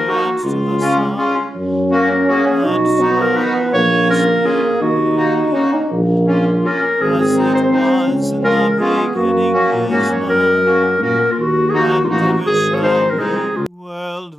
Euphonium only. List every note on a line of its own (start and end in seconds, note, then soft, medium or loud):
1.55 2.65 C#4 loud
2.64 3.02 D#4 loud
3.00 3.75 B3 loud
3.74 4.83 A#3 loud
4.81 5.54 D#4 loud
5.53 5.75 C#4 medium
5.74 5.90 D#4 medium
5.91 6.70 A#3 medium
7.01 8.09 C4 loud
8.07 8.45 C#4 medium
8.44 8.83 G#3 medium
8.81 9.15 B3 medium
9.16 9.86 A#3 medium
9.89 10.24 A#3 medium